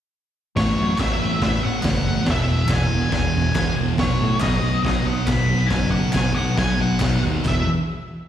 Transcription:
0.56 0.71 A1 medium
0.56 0.97 A2 medium
0.56 0.99 E3 loud
0.56 0.98 A3 loud
0.56 0.99 C#5 medium
0.56 kick loud
0.56 snare loud
0.56 open hi-hat medium
0.79 0.93 F#2 medium
0.98 1.14 A1 medium
0.98 1.18 A2 medium
0.98 1.19 E3 medium
0.98 1.19 A3 loud
0.98 1.42 E5 medium
0.98 kick loud
0.98 snare loud
0.98 clap medium
0.98 open hi-hat medium
1.19 1.36 A1 medium
1.19 1.38 A2 medium
1.19 1.38 E3 medium
1.19 1.39 A3 medium
1.39 1.56 A1 medium
1.39 1.81 A2 medium
1.39 1.82 E3 medium
1.39 1.82 A3 medium
1.39 kick loud
1.39 snare loud
1.39 open hi-hat medium
1.44 1.65 E5 medium
1.63 1.79 A1 medium
1.63 2.23 F#5 medium
1.82 2.13 F#1 medium
1.82 2.02 A2 medium
1.82 2.02 E3 medium
1.82 2.02 A3 loud
1.82 kick loud
1.82 snare loud
1.82 clap medium
1.82 open hi-hat medium
2.03 2.24 A2 medium
2.03 2.24 E3 medium
2.03 2.25 A3 medium
2.24 2.55 E1 medium
2.24 2.64 E2 loud
2.24 2.66 B2 loud
2.24 2.65 E3 loud
2.24 kick loud
2.24 snare loud
2.24 open hi-hat medium
2.30 2.72 E5 loud
2.65 2.86 E2 medium
2.65 2.87 B2 medium
2.65 2.87 E3 medium
2.65 clap loud
2.69 2.84 E1 medium
2.69 3.12 G#5 loud
2.69 kick loud
2.69 snare loud
2.69 open hi-hat medium
2.87 3.08 E2 medium
2.87 3.09 B2 medium
2.87 3.09 E3 medium
2.93 3.06 E1 medium
3.09 3.53 E2 medium
3.09 3.53 B2 medium
3.09 3.53 E3 loud
3.09 kick loud
3.09 snare loud
3.09 open hi-hat medium
3.13 3.27 E1 loud
3.13 3.73 G#5 medium
3.36 3.49 E1 medium
3.54 3.69 E1 medium
3.54 3.73 E2 medium
3.54 3.74 B2 medium
3.54 3.74 E3 medium
3.54 kick loud
3.54 snare loud
3.54 clap medium
3.54 open hi-hat medium
3.74 3.95 E2 medium
3.74 3.96 B2 medium
3.74 3.96 E3 loud
3.79 3.92 E1 medium
3.97 4.12 B1 medium
3.97 4.41 B2 medium
3.97 4.41 F#3 loud
3.97 4.41 B3 loud
3.97 4.40 C#5 medium
3.97 kick loud
3.97 snare loud
3.97 open hi-hat medium
4.21 4.35 A2 medium
4.40 4.55 B1 medium
4.40 4.61 B2 medium
4.40 4.61 F#3 medium
4.40 4.62 B3 loud
4.40 4.82 D#5 loud
4.40 kick loud
4.40 snare loud
4.40 clap loud
4.40 open hi-hat medium
4.61 4.77 B1 medium
4.61 4.81 B2 medium
4.61 4.82 F#3 medium
4.61 4.83 B3 medium
4.83 4.98 B1 medium
4.83 5.25 B2 loud
4.83 5.27 F#3 loud
4.83 5.27 B3 loud
4.83 5.05 D#5 medium
4.83 kick loud
4.83 snare loud
4.83 open hi-hat medium
5.05 5.20 B1 medium
5.05 5.28 F#5 loud
5.27 5.57 B1 medium
5.27 5.47 B2 medium
5.27 5.47 F#3 medium
5.27 5.49 B3 medium
5.27 5.71 B5 loud
5.27 kick loud
5.27 snare loud
5.27 clap medium
5.27 open hi-hat medium
5.48 5.68 B2 medium
5.48 5.68 F#3 medium
5.48 5.70 B3 medium
5.67 6.12 B2 loud
5.67 6.12 F#3 loud
5.67 5.88 G#5 loud
5.67 kick loud
5.67 snare loud
5.67 open hi-hat medium
5.71 6.00 F#1 medium
5.71 6.13 B3 loud
5.91 6.12 F#5 medium
6.13 6.29 B1 medium
6.13 6.34 B2 medium
6.13 6.35 F#3 medium
6.13 6.35 B3 loud
6.13 6.35 G#5 loud
6.13 kick loud
6.13 snare loud
6.13 clap loud
6.13 open hi-hat medium
6.35 6.50 B1 medium
6.35 6.55 B2 medium
6.35 6.56 F#3 medium
6.35 6.57 B3 medium
6.35 6.58 F#5 medium
6.56 6.72 B1 medium
6.56 6.98 B2 medium
6.56 6.99 F#3 loud
6.56 7.00 B3 loud
6.56 6.80 G#5 loud
6.56 kick loud
6.56 snare loud
6.56 open hi-hat medium
6.80 6.94 B1 medium
6.80 7.21 F#5 medium
7.00 7.16 B1 medium
7.00 7.21 B2 medium
7.00 7.22 F#3 medium
7.00 7.22 B3 loud
7.00 kick loud
7.00 snare loud
7.00 clap loud
7.00 open hi-hat medium
7.22 7.38 D#2 medium
7.22 7.43 B2 medium
7.22 7.43 F#3 medium
7.22 7.44 B3 loud
7.45 7.66 E1 medium
7.45 7.62 E2 medium
7.45 7.62 B2 loud
7.45 7.63 E3 loud
7.45 7.67 E5 medium
7.45 kick loud
7.45 clap medium
7.45 crash medium

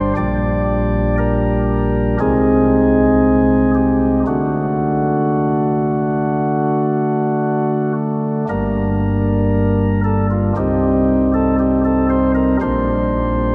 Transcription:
0.00 0.14 G1 medium
0.00 0.14 G2 medium
0.00 0.14 G3 medium
0.00 0.14 D4 medium
0.00 0.14 G4 medium
0.00 0.13 C5 loud
0.17 2.17 A#1 medium
0.17 2.17 A#2 medium
0.17 2.17 G3 medium
0.17 2.17 D4 medium
0.17 2.17 G4 medium
0.17 1.16 D5 loud
1.18 2.18 A#4 loud
2.20 4.24 C2 medium
2.20 4.23 C3 medium
2.20 4.23 G#3 medium
2.20 4.23 C4 medium
2.20 4.24 D#4 medium
2.20 3.71 G#4 loud
3.75 4.20 G4 loud
4.27 8.45 D3 medium
4.27 8.45 A3 medium
4.27 8.45 D4 medium
4.27 7.93 F#4 loud
8.49 10.53 G1 medium
8.49 10.52 G2 medium
8.49 10.53 G3 medium
8.49 10.53 A#3 medium
8.49 10.53 D4 medium
8.49 10.01 A#4 loud
10.04 10.27 A4 loud
10.31 10.53 F4 medium
10.56 12.57 C2 medium
10.56 12.57 C3 medium
10.56 12.57 G3 medium
10.56 12.57 C4 medium
10.56 12.57 D#4 medium
10.56 11.31 G4 loud
11.34 11.56 A4 loud
11.59 11.81 G4 loud
11.85 12.06 A4 medium
12.10 12.32 C5 loud
12.35 12.57 A#4 loud
12.61 13.55 A#1 medium
12.61 13.55 A#2 medium
12.61 13.55 G3 medium
12.61 13.55 D4 medium
12.61 13.55 C5 loud

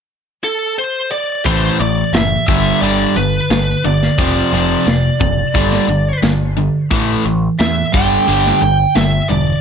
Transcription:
0.44 0.75 A4 medium
0.79 1.10 C5 medium
1.12 1.45 D5 medium
1.45 1.68 A1 medium
1.45 1.78 A2 medium
1.45 1.78 E3 medium
1.45 1.78 A3 medium
1.45 1.80 C5 medium
1.45 kick loud
1.45 closed hi-hat medium
1.80 2.03 A1 medium
1.80 2.11 A2 medium
1.80 2.11 E3 medium
1.80 2.15 D5 medium
1.80 closed hi-hat medium
2.13 2.36 F#1 medium
2.13 2.45 A2 medium
2.13 2.45 E3 medium
2.13 2.46 E5 medium
2.13 snare loud
2.13 closed hi-hat medium
2.47 2.71 G1 medium
2.47 2.80 G2 medium
2.47 2.81 D3 medium
2.47 2.81 G3 medium
2.47 2.79 E5 medium
2.47 kick loud
2.47 closed hi-hat medium
2.81 3.05 G1 medium
2.81 3.14 G2 medium
2.81 3.15 D3 medium
2.81 3.15 G3 medium
2.81 3.13 D5 medium
2.81 closed hi-hat medium
3.16 3.39 G1 medium
3.16 3.47 G2 medium
3.16 3.48 D3 medium
3.16 3.85 B4 medium
3.16 closed hi-hat medium
3.50 3.73 G1 medium
3.50 3.81 G2 medium
3.50 3.81 D3 medium
3.50 snare loud
3.50 closed hi-hat medium
3.84 4.08 G1 medium
3.84 4.15 G2 medium
3.84 4.15 D3 medium
3.84 4.18 D5 medium
3.84 closed hi-hat medium
4.03 snare soft
4.18 4.41 F1 medium
4.18 4.50 F2 medium
4.18 4.51 C3 medium
4.18 4.51 F3 medium
4.18 6.20 D5 medium
4.18 kick loud
4.18 closed hi-hat medium
4.52 4.75 F1 medium
4.52 4.85 F2 medium
4.52 4.85 C3 medium
4.52 4.85 F3 medium
4.52 closed hi-hat medium
4.86 5.09 F1 medium
4.86 5.17 F2 medium
4.86 5.18 C3 medium
4.86 snare loud
4.86 closed hi-hat medium
5.20 5.43 F#1 medium
5.20 5.51 F2 medium
5.20 5.51 C3 medium
5.20 kick medium
5.20 closed hi-hat medium
5.54 5.78 G1 medium
5.54 5.87 G2 medium
5.54 5.87 D3 medium
5.54 5.87 G3 medium
5.54 kick loud
5.54 closed hi-hat medium
5.72 snare soft
5.88 6.11 G1 medium
5.88 6.20 G2 medium
5.88 6.20 D3 medium
5.88 closed hi-hat medium
6.22 6.68 G1 medium
6.22 6.54 G2 medium
6.22 6.54 D3 medium
6.22 snare loud
6.22 closed hi-hat medium
6.57 6.88 G2 medium
6.57 6.88 D3 medium
6.57 closed hi-hat medium
6.91 7.14 A1 medium
6.91 7.23 A2 medium
6.91 7.23 E3 medium
6.91 7.24 A3 medium
6.91 kick loud
6.91 closed hi-hat medium
7.25 7.48 A1 medium
7.25 7.56 A2 medium
7.25 7.57 E3 medium
7.25 closed hi-hat medium
7.59 7.83 E2 medium
7.59 7.91 A2 medium
7.59 7.91 E3 medium
7.59 7.95 E5 medium
7.59 snare loud
7.59 closed hi-hat medium
7.92 8.17 G1 medium
7.92 8.26 G2 medium
7.92 8.26 D3 medium
7.92 8.27 G3 medium
7.92 8.61 G5 loud
7.92 kick loud
7.92 closed hi-hat medium
8.28 8.51 G1 medium
8.28 8.60 G2 medium
8.28 8.60 D3 medium
8.28 8.60 G3 medium
8.28 closed hi-hat medium
8.46 snare soft
8.62 8.85 G1 medium
8.62 8.93 G2 medium
8.62 8.93 D3 medium
8.62 8.94 G5 medium
8.62 closed hi-hat medium
8.95 9.19 G1 medium
8.95 9.26 G2 medium
8.95 9.27 D3 medium
8.95 9.28 E5 medium
8.95 snare medium
8.95 closed hi-hat medium
9.29 9.53 E1 medium
9.29 9.60 G2 medium
9.29 9.60 D3 medium
9.29 9.60 D5 medium
9.29 closed hi-hat medium

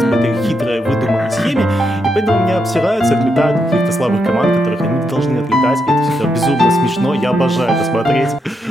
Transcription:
0.00 0.11 C3 soft
0.00 0.12 A#4 medium
0.12 0.64 A#2 soft
0.12 2.25 E4 soft
0.12 0.36 D5 medium
0.37 0.58 C5 soft
0.60 0.84 D5 soft
0.85 1.37 A2 soft
0.85 1.06 C5 medium
1.08 1.32 E5 soft
1.32 1.47 D5 medium
1.56 2.08 G2 soft
1.56 1.80 C5 medium
1.80 1.94 G5 medium
2.04 2.26 G5 medium
2.28 2.81 A2 soft
2.28 4.40 F4 soft
2.28 2.50 F5 medium
2.53 2.74 F5 medium
2.75 2.90 E5 medium
3.00 3.18 A#2 soft
3.00 3.37 F5 medium
3.19 3.36 C3 soft
3.36 3.54 D3 soft
3.36 3.69 E5 medium
3.55 3.72 E3 soft
3.72 3.98 F3 soft
3.72 4.26 D5 medium
4.08 4.25 G3 soft
4.26 4.43 A3 soft
4.26 4.44 C5 medium
4.43 4.70 F3 medium
4.43 6.56 F4 soft
4.43 5.48 D5 medium
4.80 5.06 E3 soft
5.16 5.42 D3 soft
5.52 5.78 C3 soft
5.52 5.85 B5 medium
5.88 6.14 D3 medium
5.88 6.20 A5 medium
6.24 6.50 E3 medium
6.42 6.60 G5 medium
6.59 6.86 F3 medium
6.59 8.38 G4 soft
6.59 7.68 A5 medium
6.96 7.22 G3 soft
7.32 7.59 F3 soft
7.68 7.96 E3 soft
7.68 8.06 G5 medium
8.05 8.32 D3 medium
8.05 8.38 F5 medium

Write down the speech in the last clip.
по этой хитрой, выдуманной схеме, и поэтому они обсираются, отлетают у каких-то слабых команд, которых они не должны отлетать, и это всегда безумно смешно, я обожаю это смотреть.